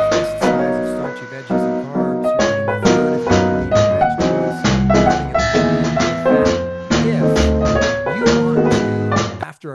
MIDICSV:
0, 0, Header, 1, 4, 480
1, 0, Start_track
1, 0, Key_signature, 5, "minor"
1, 0, Tempo, 451807
1, 1097, Time_signature, 3, 2, 24, 8
1, 10022, End_track
2, 0, Start_track
2, 0, Title_t, "Grand piano"
2, 0, Program_c, 0, 0
2, 0, Note_on_c, 0, 75, 92
2, 447, Note_on_c, 0, 54, 68
2, 450, Note_on_c, 0, 58, 68
2, 455, Note_on_c, 0, 71, 88
2, 462, Note_on_c, 0, 59, 62
2, 464, Note_on_c, 0, 63, 79
2, 467, Note_off_c, 0, 75, 0
2, 508, Note_off_c, 0, 71, 0
2, 631, Note_on_c, 0, 73, 72
2, 1064, Note_off_c, 0, 54, 0
2, 1065, Note_off_c, 0, 58, 0
2, 1071, Note_off_c, 0, 59, 0
2, 1072, Note_off_c, 0, 63, 0
2, 1103, Note_on_c, 0, 71, 65
2, 1119, Note_off_c, 0, 73, 0
2, 1587, Note_on_c, 0, 54, 58
2, 1595, Note_on_c, 0, 58, 54
2, 1595, Note_on_c, 0, 59, 52
2, 1598, Note_on_c, 0, 63, 64
2, 1866, Note_off_c, 0, 54, 0
2, 1869, Note_off_c, 0, 59, 0
2, 1870, Note_off_c, 0, 58, 0
2, 1871, Note_off_c, 0, 63, 0
2, 2021, Note_off_c, 0, 71, 0
2, 2062, Note_on_c, 0, 54, 50
2, 2066, Note_on_c, 0, 58, 44
2, 2071, Note_on_c, 0, 59, 46
2, 2076, Note_on_c, 0, 63, 53
2, 2343, Note_off_c, 0, 54, 0
2, 2346, Note_off_c, 0, 58, 0
2, 2348, Note_off_c, 0, 59, 0
2, 2350, Note_off_c, 0, 63, 0
2, 2378, Note_on_c, 0, 75, 85
2, 2537, Note_on_c, 0, 73, 92
2, 2548, Note_off_c, 0, 75, 0
2, 2845, Note_on_c, 0, 71, 91
2, 2862, Note_off_c, 0, 73, 0
2, 2898, Note_off_c, 0, 71, 0
2, 3001, Note_on_c, 0, 70, 82
2, 3018, Note_on_c, 0, 54, 67
2, 3026, Note_on_c, 0, 58, 63
2, 3029, Note_on_c, 0, 59, 65
2, 3031, Note_on_c, 0, 63, 75
2, 3302, Note_off_c, 0, 54, 0
2, 3306, Note_off_c, 0, 58, 0
2, 3307, Note_off_c, 0, 59, 0
2, 3308, Note_off_c, 0, 63, 0
2, 3457, Note_off_c, 0, 70, 0
2, 3469, Note_on_c, 0, 71, 83
2, 3494, Note_on_c, 0, 54, 68
2, 3499, Note_on_c, 0, 58, 67
2, 3501, Note_on_c, 0, 59, 57
2, 3509, Note_on_c, 0, 63, 73
2, 3780, Note_off_c, 0, 54, 0
2, 3782, Note_off_c, 0, 58, 0
2, 3783, Note_off_c, 0, 59, 0
2, 3787, Note_off_c, 0, 63, 0
2, 3946, Note_on_c, 0, 75, 106
2, 3981, Note_off_c, 0, 71, 0
2, 4260, Note_on_c, 0, 78, 105
2, 4287, Note_off_c, 0, 75, 0
2, 4438, Note_on_c, 0, 52, 74
2, 4442, Note_on_c, 0, 54, 66
2, 4449, Note_on_c, 0, 60, 65
2, 4453, Note_on_c, 0, 63, 80
2, 4732, Note_off_c, 0, 52, 0
2, 4734, Note_off_c, 0, 54, 0
2, 4737, Note_off_c, 0, 60, 0
2, 4739, Note_off_c, 0, 63, 0
2, 5195, Note_off_c, 0, 78, 0
2, 5201, Note_on_c, 0, 76, 100
2, 5237, Note_on_c, 0, 52, 78
2, 5241, Note_on_c, 0, 56, 72
2, 5246, Note_on_c, 0, 59, 66
2, 5248, Note_on_c, 0, 63, 80
2, 5376, Note_on_c, 0, 78, 105
2, 5396, Note_off_c, 0, 52, 0
2, 5398, Note_off_c, 0, 56, 0
2, 5401, Note_off_c, 0, 59, 0
2, 5401, Note_off_c, 0, 76, 0
2, 5402, Note_off_c, 0, 63, 0
2, 5678, Note_on_c, 0, 76, 108
2, 5688, Note_off_c, 0, 78, 0
2, 5882, Note_on_c, 0, 56, 64
2, 5883, Note_on_c, 0, 52, 66
2, 5885, Note_on_c, 0, 59, 58
2, 5890, Note_on_c, 0, 63, 69
2, 6173, Note_off_c, 0, 52, 0
2, 6173, Note_off_c, 0, 56, 0
2, 6174, Note_off_c, 0, 59, 0
2, 6177, Note_off_c, 0, 63, 0
2, 6319, Note_off_c, 0, 76, 0
2, 6335, Note_on_c, 0, 76, 87
2, 6645, Note_on_c, 0, 72, 98
2, 6680, Note_off_c, 0, 76, 0
2, 6681, Note_on_c, 0, 57, 66
2, 6685, Note_on_c, 0, 59, 65
2, 6687, Note_on_c, 0, 60, 69
2, 6692, Note_on_c, 0, 63, 78
2, 6837, Note_off_c, 0, 57, 0
2, 6839, Note_off_c, 0, 59, 0
2, 6840, Note_off_c, 0, 60, 0
2, 6843, Note_off_c, 0, 63, 0
2, 7649, Note_on_c, 0, 57, 62
2, 7655, Note_on_c, 0, 60, 60
2, 7662, Note_on_c, 0, 63, 66
2, 8083, Note_on_c, 0, 75, 88
2, 8151, Note_off_c, 0, 72, 0
2, 8237, Note_on_c, 0, 73, 92
2, 8261, Note_off_c, 0, 75, 0
2, 8263, Note_off_c, 0, 57, 0
2, 8266, Note_off_c, 0, 60, 0
2, 8270, Note_off_c, 0, 63, 0
2, 8566, Note_on_c, 0, 71, 86
2, 8590, Note_off_c, 0, 73, 0
2, 8723, Note_on_c, 0, 70, 76
2, 8742, Note_off_c, 0, 71, 0
2, 9087, Note_on_c, 0, 56, 65
2, 9087, Note_on_c, 0, 59, 55
2, 9091, Note_on_c, 0, 63, 59
2, 9097, Note_on_c, 0, 66, 72
2, 9195, Note_on_c, 0, 71, 79
2, 9245, Note_off_c, 0, 70, 0
2, 9670, Note_off_c, 0, 71, 0
2, 9684, Note_on_c, 0, 74, 95
2, 9701, Note_off_c, 0, 59, 0
2, 9702, Note_off_c, 0, 56, 0
2, 9704, Note_off_c, 0, 63, 0
2, 9706, Note_off_c, 0, 66, 0
2, 9760, Note_off_c, 0, 74, 0
2, 10022, End_track
3, 0, Start_track
3, 0, Title_t, "Upright bass"
3, 0, Program_c, 1, 32
3, 0, Note_on_c, 1, 32, 66
3, 1051, Note_off_c, 1, 32, 0
3, 2542, Note_on_c, 1, 44, 76
3, 3008, Note_off_c, 1, 44, 0
3, 3023, Note_on_c, 1, 40, 83
3, 3488, Note_off_c, 1, 40, 0
3, 3502, Note_on_c, 1, 42, 101
3, 3968, Note_off_c, 1, 42, 0
3, 3981, Note_on_c, 1, 44, 80
3, 4136, Note_off_c, 1, 44, 0
3, 4136, Note_on_c, 1, 42, 54
3, 4288, Note_off_c, 1, 42, 0
3, 4295, Note_on_c, 1, 39, 72
3, 4447, Note_off_c, 1, 39, 0
3, 4452, Note_on_c, 1, 40, 86
3, 4922, Note_off_c, 1, 40, 0
3, 4932, Note_on_c, 1, 36, 96
3, 5402, Note_off_c, 1, 36, 0
3, 5408, Note_on_c, 1, 37, 71
3, 5571, Note_off_c, 1, 37, 0
3, 5571, Note_on_c, 1, 35, 55
3, 5723, Note_off_c, 1, 35, 0
3, 5729, Note_on_c, 1, 32, 69
3, 5883, Note_off_c, 1, 32, 0
3, 5889, Note_on_c, 1, 39, 98
3, 6360, Note_off_c, 1, 39, 0
3, 6372, Note_on_c, 1, 40, 101
3, 6841, Note_off_c, 1, 40, 0
3, 6849, Note_on_c, 1, 41, 75
3, 7319, Note_off_c, 1, 41, 0
3, 7332, Note_on_c, 1, 39, 95
3, 7801, Note_off_c, 1, 39, 0
3, 7819, Note_on_c, 1, 38, 106
3, 8284, Note_off_c, 1, 38, 0
3, 8296, Note_on_c, 1, 40, 69
3, 8762, Note_off_c, 1, 40, 0
3, 8770, Note_on_c, 1, 39, 94
3, 9239, Note_off_c, 1, 39, 0
3, 9250, Note_on_c, 1, 44, 96
3, 9718, Note_off_c, 1, 44, 0
3, 9734, Note_on_c, 1, 42, 83
3, 10022, Note_off_c, 1, 42, 0
3, 10022, End_track
4, 0, Start_track
4, 0, Title_t, "Drums"
4, 118, Note_on_c, 9, 44, 55
4, 120, Note_on_c, 9, 38, 60
4, 224, Note_off_c, 9, 44, 0
4, 226, Note_off_c, 9, 38, 0
4, 434, Note_on_c, 9, 38, 36
4, 540, Note_off_c, 9, 38, 0
4, 2542, Note_on_c, 9, 36, 22
4, 2544, Note_on_c, 9, 25, 49
4, 2544, Note_on_c, 9, 38, 45
4, 2649, Note_off_c, 9, 36, 0
4, 2650, Note_off_c, 9, 38, 0
4, 3023, Note_on_c, 9, 36, 22
4, 3025, Note_on_c, 9, 44, 55
4, 3027, Note_on_c, 9, 38, 54
4, 3129, Note_off_c, 9, 36, 0
4, 3131, Note_off_c, 9, 44, 0
4, 3133, Note_off_c, 9, 38, 0
4, 3502, Note_on_c, 9, 36, 16
4, 3513, Note_on_c, 9, 38, 45
4, 3608, Note_off_c, 9, 36, 0
4, 3619, Note_off_c, 9, 38, 0
4, 3814, Note_on_c, 9, 36, 50
4, 3920, Note_off_c, 9, 36, 0
4, 3986, Note_off_c, 9, 25, 0
4, 3986, Note_on_c, 9, 25, 44
4, 3986, Note_on_c, 9, 38, 44
4, 4092, Note_off_c, 9, 38, 0
4, 4455, Note_on_c, 9, 36, 25
4, 4462, Note_on_c, 9, 38, 42
4, 4561, Note_off_c, 9, 36, 0
4, 4568, Note_off_c, 9, 38, 0
4, 4928, Note_on_c, 9, 44, 49
4, 4930, Note_on_c, 9, 36, 18
4, 4930, Note_on_c, 9, 38, 65
4, 5035, Note_off_c, 9, 44, 0
4, 5037, Note_off_c, 9, 36, 0
4, 5037, Note_off_c, 9, 38, 0
4, 5246, Note_on_c, 9, 38, 37
4, 5352, Note_off_c, 9, 38, 0
4, 5410, Note_on_c, 9, 36, 21
4, 5413, Note_off_c, 9, 25, 0
4, 5413, Note_on_c, 9, 25, 48
4, 5413, Note_on_c, 9, 38, 43
4, 5516, Note_off_c, 9, 36, 0
4, 5519, Note_off_c, 9, 38, 0
4, 5722, Note_on_c, 9, 36, 78
4, 5723, Note_on_c, 9, 49, 79
4, 5828, Note_off_c, 9, 36, 0
4, 5829, Note_off_c, 9, 49, 0
4, 5884, Note_on_c, 9, 44, 63
4, 5990, Note_off_c, 9, 44, 0
4, 6198, Note_on_c, 9, 38, 39
4, 6304, Note_off_c, 9, 38, 0
4, 6368, Note_on_c, 9, 38, 41
4, 6371, Note_on_c, 9, 36, 19
4, 6474, Note_off_c, 9, 38, 0
4, 6477, Note_off_c, 9, 36, 0
4, 6850, Note_off_c, 9, 25, 0
4, 6850, Note_on_c, 9, 25, 46
4, 6850, Note_on_c, 9, 38, 45
4, 6851, Note_on_c, 9, 36, 29
4, 6956, Note_off_c, 9, 38, 0
4, 6957, Note_off_c, 9, 36, 0
4, 7335, Note_on_c, 9, 36, 21
4, 7338, Note_on_c, 9, 38, 49
4, 7441, Note_off_c, 9, 36, 0
4, 7444, Note_off_c, 9, 38, 0
4, 7812, Note_on_c, 9, 44, 55
4, 7814, Note_on_c, 9, 38, 58
4, 7816, Note_on_c, 9, 36, 16
4, 7918, Note_off_c, 9, 44, 0
4, 7920, Note_off_c, 9, 38, 0
4, 7922, Note_off_c, 9, 36, 0
4, 8126, Note_on_c, 9, 38, 40
4, 8128, Note_on_c, 9, 36, 66
4, 8233, Note_off_c, 9, 38, 0
4, 8234, Note_off_c, 9, 36, 0
4, 8294, Note_on_c, 9, 36, 23
4, 8296, Note_off_c, 9, 25, 0
4, 8296, Note_on_c, 9, 25, 53
4, 8296, Note_on_c, 9, 38, 47
4, 8400, Note_off_c, 9, 36, 0
4, 8403, Note_off_c, 9, 38, 0
4, 8773, Note_on_c, 9, 44, 55
4, 8774, Note_on_c, 9, 36, 22
4, 8775, Note_on_c, 9, 38, 56
4, 8879, Note_off_c, 9, 44, 0
4, 8880, Note_off_c, 9, 36, 0
4, 8882, Note_off_c, 9, 38, 0
4, 9249, Note_on_c, 9, 38, 44
4, 9252, Note_on_c, 9, 36, 26
4, 9356, Note_off_c, 9, 38, 0
4, 9359, Note_off_c, 9, 36, 0
4, 9731, Note_off_c, 9, 25, 0
4, 9731, Note_on_c, 9, 25, 51
4, 9731, Note_on_c, 9, 36, 26
4, 9731, Note_on_c, 9, 38, 46
4, 9837, Note_off_c, 9, 36, 0
4, 9838, Note_off_c, 9, 38, 0
4, 10022, Note_off_c, 9, 25, 0
4, 10022, End_track
0, 0, End_of_file